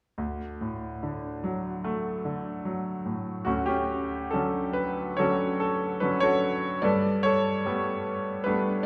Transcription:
0.18 D2
0.61 A2
1.03 D3
1.44 F#3
1.84 A3
2.25 D3
2.65 F#3
3.06 A2
3.45 D2 A3 C#4 F#4
3.66 C#4 G4
4.31 D3 F#3 C#4 A4
4.73 B4
5.17 D3 F#3 C#4 F#4 A4 C#5
5.60 A4
6.00 D3 F#3 C#4 B4
6.20 F#4 A4 C#5
6.82 G2 A4 B4 D5
7.23 A4 C#5
7.66 G3 A3 B3
8.44 G3 A3 B3 D4 B4

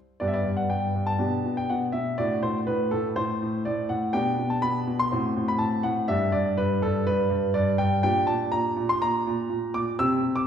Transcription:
0.20 G2 B3 G4 D5
0.28 E5
0.34 D5
0.44 G2
0.57 F#5
0.70 G2 G5
0.96 G2
1.07 A5
1.19 B2 D4 G4
1.45 B2
1.57 G5
1.70 B2 F#5
1.92 B2 E5
2.18 A2 D4 F#4 D5
2.43 A2 C5
2.67 A2 B4
2.91 A2 A4
3.16 A2 C5
3.42 A2
3.65 A2 D5
3.89 A2 F#5
4.13 B2 D4 G4 G5
4.38 B2
4.50 A5
4.62 B2 B5
4.87 B2
4.99 C6
5.12 A2 C4 F#4
5.36 A2
5.48 B5
5.59 A2 A5
5.83 A2 F#5
6.08 G2 D4 G4 E5
6.32 G2 D5
6.57 G2 B4
6.82 G2 A4
7.07 G2 B4
7.30 G2
7.54 G2 D5
7.78 G2 G5
8.03 A#2 D4 G4 G5
8.27 A#2 A5
8.52 A#2 A#5
8.77 A#2
8.89 C6
9.02 A#2 A#5
9.27 A#2
9.49 A#2
9.74 A#2 D6
9.99 C3 C4 G4 E6
10.23 C3
10.36 D6

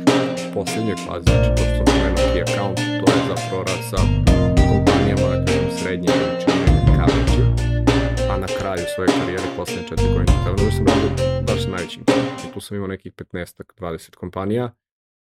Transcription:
Already playing: F3 C4 A#4 D#5
0.07 C4, snare, closed hi-hat
0.37 closed hi-hat
0.67 F4, closed hi-hat
0.97 closed hi-hat
1.26 A#1 A#2 A3 A#3 C5 D5, kick, closed hi-hat
1.57 D4, closed hi-hat
1.86 D4, snare, closed hi-hat
2.17 C4, snare, closed hi-hat
2.47 C4, closed hi-hat
2.77 D4, closed hi-hat
3.07 F4, snare, closed hi-hat
3.36 F4, closed hi-hat
3.67 A#3, closed hi-hat
3.97 G1 A#3, closed hi-hat
4.25 F1 F3 C4 F4 A#4 D#5, kick, closed hi-hat
4.57 F1 G4, kick, closed hi-hat
4.87 F4, snare, closed hi-hat
5.17 C4, closed hi-hat
5.47 A#3, snare, closed hi-hat
5.77 closed hi-hat
6.07 C4, snare
6.47 snare
6.67 D#2 F4, kick
6.82 D2
6.87 kick
6.97 C2
7.07 snare
7.12 A#1
7.27 A#1 A#3, kick, closed hi-hat
7.57 D4, closed hi-hat
7.87 D4, snare, closed hi-hat
8.17 C4, closed hi-hat
8.48 C4, closed hi-hat
8.77 D4, closed hi-hat
9.08 F4, snare, closed hi-hat
9.38 F4, snare, closed hi-hat
9.67 A#3, closed hi-hat
9.97 G1 A#3, closed hi-hat
10.27 F1 F4, kick, closed hi-hat
10.58 F1 G4, closed hi-hat
10.87 F4, snare, closed hi-hat
11.17 C4, closed hi-hat
11.47 A#3, closed hi-hat
11.78 closed hi-hat
12.08 C4, snare, closed hi-hat
12.38 closed hi-hat

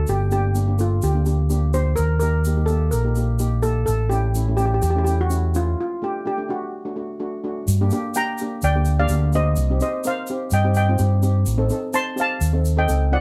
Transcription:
0.07 G1 G4, shaker
0.31 A#3 D4 G4, shaker
0.55 A#3 D4 G4, shaker
0.68 A#3 D4 G4
0.78 A#3 D4 F4 A4, shaker
1.02 D2 G4, shaker
1.15 A#3 D4 F4
1.26 A#3 D4 G4, shaker
1.50 A#3 D4 G4, shaker
1.74 A#3 D4 G4 C5, shaker
1.96 D#2 A#4, shaker
2.19 A#3 D#4 G4 A#4, shaker
2.44 A#3 D#4 G4, shaker
2.57 A#3 D#4 G4
2.66 A#3 D#4 G4 A4, shaker
2.91 A#1 A#4, shaker
3.04 A#3 D#4 G4
3.15 A#3 D#4 G4, shaker
3.39 A#3 D#4 G4, shaker
3.63 A#3 D#4 G4 A4, shaker
3.86 A1 A4, shaker
4.09 A3 C#4 E4 G4, shaker
4.35 A3 C#4 E4, shaker
4.48 A3 C#4 E4
4.57 A3 C#4 G4, shaker
4.66 G4
4.74 G4
4.82 E2 G4, shaker
4.90 G4
4.95 A3 C#4 E4 G4
5.04 A3 C#4 E4 G4, shaker
5.21 F#4
5.29 A3 C#4 E4, shaker
5.54 A3 C#4 E4 F4, shaker
5.81 F4
6.02 A3 D4 G4
6.25 A3 D4 G4
6.38 A3 D4 G4
6.49 A3 D4 F#4 G4
6.85 A3 D4 F#4
6.96 A3 D4 F#4
7.20 A3 D4 F#4
7.44 A3 D4 F#4
7.68 G2, shaker
7.81 A#3 D4 G4
7.91 A#3 D4 G4, shaker
8.14 A#3 D4 G4 G5 A#5, shaker
8.38 A#3 D4 G4, shaker
8.62 D2 D5 G5, shaker
8.75 A#3 D4 G4
8.85 shaker
8.99 A#3 D4 G4 D5 F5
9.08 D2 A#3 D4 G4, shaker
9.33 A#3 D4 G4 C5 D#5, shaker
9.56 C2, shaker
9.70 C4 D#4 G4
9.80 C4 D#4 G4 C5 D#5, shaker
10.04 C4 D#4 A#4 C5 F5, shaker
10.27 C4 D#4 G4, shaker
10.50 G2 D#5 G5, shaker
10.64 C4 D#4 G4
10.74 D#5 G5, shaker
10.89 C4 D#4 F4
10.98 G2 C4 D#4 G4, shaker
11.23 C4 D#4 G4, shaker
11.46 A1, shaker
11.58 C4 D#4 A4
11.69 C4 D#4 A4, shaker
11.93 C4 D#4 C5 A5 C6, shaker
12.16 C4 D#4 G4 F5, shaker
12.21 A5
12.41 D#2, shaker
12.53 C4 D#4 A4
12.65 shaker
12.77 C4 D#4 A4 D#5 G5
12.88 C#2 C4 D#4 A4, shaker
13.12 C4 D#4 F4 D5 F#5

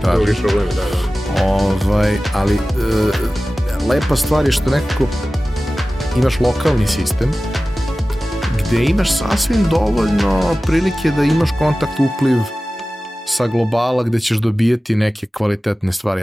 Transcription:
0.05 B3 D4 F#4 B4 D5, kick, closed hi-hat
0.16 B1 F#4, closed hi-hat
0.27 B1 D4 F#4, open hi-hat
0.38 B1 B3 F#4, closed hi-hat
0.49 F#3 B4 D5, kick, clap, closed hi-hat
0.60 B1 F#4 B4, closed hi-hat
0.71 B1 F#4, kick, open hi-hat
0.82 B1 D4 B4, closed hi-hat
0.93 B3 F#4, kick, closed hi-hat
1.04 B1 F#3 F#4, cross-stick, closed hi-hat
1.15 B1 D4 F#4 B4, open hi-hat
1.26 B1 F#4, closed hi-hat
1.37 D4, kick, clap, closed hi-hat
1.48 B1 B3, closed hi-hat
1.59 B1 F#3, open hi-hat
1.70 B1 B4, cross-stick, closed hi-hat
1.81 G#4 B4 D5 F#5, kick, closed hi-hat
1.92 B1 F#4 B4, closed hi-hat
2.03 B1 D4 B4, open hi-hat
2.14 B1 B3 B4, closed hi-hat
2.25 F#3 D5 F#5, kick, clap, closed hi-hat
2.36 B1 B4, closed hi-hat
2.47 B1 F#4 B4, kick, clap, open hi-hat
2.58 B1 D4 C#5 E5, cross-stick, closed hi-hat
2.69 B3 B4, kick, closed hi-hat
2.80 B1 F#3 B4, closed hi-hat
2.91 B1 F#4 B4 D5, open hi-hat
3.02 B1 F#4, closed hi-hat
3.13 D4, kick, clap, closed hi-hat
3.24 B1 B3, closed hi-hat
3.35 B1 F#3, cross-stick, open hi-hat
3.46 B1 B4, closed hi-hat
3.58 D3 A3 E4 F#4 B4 D5, kick, closed hi-hat
3.69 D2 D4, closed hi-hat
3.79 D2 B3 D4, open hi-hat
3.91 D2 A3 D4, closed hi-hat
4.02 F#3 B4 D5, kick, clap, closed hi-hat
4.13 D2 D4 F#4, closed hi-hat
4.24 D2 D4, kick, open hi-hat
4.35 D2 B3 D4 B4, closed hi-hat
4.46 A3 D4, kick, closed hi-hat
4.57 D2 F#3 D4, cross-stick, closed hi-hat
4.68 D2 D4 B4, open hi-hat
4.79 D2 D4, closed hi-hat
4.90 B3, kick, clap, closed hi-hat
5.01 D2 A3, closed hi-hat
5.12 D2 F#3, open hi-hat
5.23 D2 F#4, cross-stick, closed hi-hat
5.34 D4 F#4 D5 F#5, kick, closed hi-hat
5.45 D2 D4 A4, closed hi-hat
5.56 D2 B3 A4, open hi-hat
5.67 D2 A3 A4, closed hi-hat
5.78 F#3 D5 F#5, kick, clap, closed hi-hat
5.89 D2 F#4 A4, closed hi-hat
6.00 D2 D4 A4, kick, clap, open hi-hat
6.11 D2 B3 B4 D5, cross-stick, closed hi-hat
6.22 A3 A4, kick, closed hi-hat
6.33 D2 F#3 A4, closed hi-hat
6.44 D2 D4 B4 D5, open hi-hat
6.55 D2 D4, closed hi-hat
6.66 B3, kick, clap, closed hi-hat
6.77 D2 A3, closed hi-hat
6.88 D2 F#3, cross-stick, open hi-hat
6.99 D2 F#4, closed hi-hat
7.10 C#4 E4 A4 C#5 E5, kick, closed hi-hat
7.21 A1 E4 A4, closed hi-hat
7.32 A1 C#4 A4, open hi-hat
7.44 A1 A3 A4, closed hi-hat
7.55 E3 C#5 E5, kick, clap, closed hi-hat
7.66 A1 A4, closed hi-hat
7.77 A1 E4 A4, kick, open hi-hat
7.88 A1 C#4 A4 C#5, closed hi-hat
7.99 A3 A4, kick, closed hi-hat
8.10 A1 E3 A4, cross-stick, closed hi-hat
8.21 A1 E4 A4 C#5, open hi-hat
8.32 A1 E4, closed hi-hat
8.43 C#4, kick, clap, closed hi-hat
8.54 A1 A3, closed hi-hat
8.65 A1 E3, open hi-hat
8.76 A1 A4, cross-stick, closed hi-hat
8.87 A4 C#5, kick, closed hi-hat
8.98 A1 E4, closed hi-hat
9.09 A1 C#4 E4, open hi-hat
9.20 A1 A3 E4, closed hi-hat
9.31 E3 A4 C#5, kick, clap, closed hi-hat
9.42 A1 E4 A4, closed hi-hat
9.53 A1 E4, kick, clap, open hi-hat
9.64 A1 C#4 C#5 E5, cross-stick, closed hi-hat
9.75 A3 E4, kick, closed hi-hat
9.86 A1 E3 E4, closed hi-hat
9.97 A1 E3 E5 G#5, open hi-hat
10.08 A1 A4, closed hi-hat
10.19 C#5, kick, clap, closed hi-hat
10.30 A1 A3, closed hi-hat
10.41 A1 A4, cross-stick, open hi-hat
10.52 A1 E4, closed hi-hat
10.63 F#1 E3 F#3 C#4 E4 F#4 A4 A5, kick, crash
11.30 snare
11.41 kick

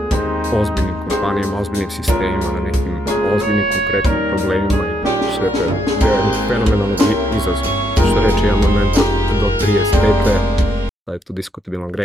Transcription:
Already playing: D3 G#3 B3 D4 F4 G#4 B4
0.11 D#2 D#3 G#3 C4 D#4 G4 C5, kick, closed hi-hat
0.44 closed hi-hat
0.77 kick, closed hi-hat
1.09 D#2 G#3 C4 D#4 G4 C5, cross-stick, closed hi-hat
1.43 closed hi-hat
1.75 closed hi-hat
2.08 C#2 C#3 G#3 A#3 C#4 F4 A#4, kick, closed hi-hat
2.41 closed hi-hat
2.74 kick, closed hi-hat
3.06 F1 G#3 A#3 C#4 F4 G#4 A#4, cross-stick, closed hi-hat
3.40 C#5, closed hi-hat
3.72 closed hi-hat
4.04 D#2 D#3 G3 A#3 C#4 D#4 A#4, kick, closed hi-hat
4.38 A#4, closed hi-hat
4.70 G#4, kick, closed hi-hat
5.02 A#1 G3 A#3 C#4 D#4 F4 G4, snare
5.21 snare
5.37 A#4
5.54 snare
5.68 G#4, floor tom
5.87 snare
6.00 G#1 G#2 G#3 A#3 C4 D#4 G4 A#4 G5, kick, crash, tambourine
6.33 G#4, ride, tambourine
6.66 A#4, kick, ride
6.97 C2 C3 A#3 C#4 E4 G4 C6, snare, ride, tambourine
7.02 A#4
7.32 C#5, ride
7.63 G1 C#5, ride, tambourine
7.96 F1 G#3 D#4 F4 G4 A#4 G5, kick, ride, tambourine
8.29 ride, tambourine
8.33 G#4
8.62 C5, kick, ride
8.93 G#3 D#4 F4 G4 A#4, snare, ride, tambourine
8.98 G4
9.28 A#4, ride
9.59 G1 G#4, ride, tambourine
9.92 F1 G#3 A#3 C4 D4 G4 A4 G5, kick, ride, tambourine
10.00 A#4
10.24 G#4, ride, tambourine
10.58 A#4, kick, ride

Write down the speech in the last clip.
ozbiljnim kompanijama, ozbiljnim sistemima, na nekim ozbiljnim konkretnim problemima i sve to je deo jednog fenomenalnog izazova. Što reče jedan moj mentor do 35 da je to diskutabilno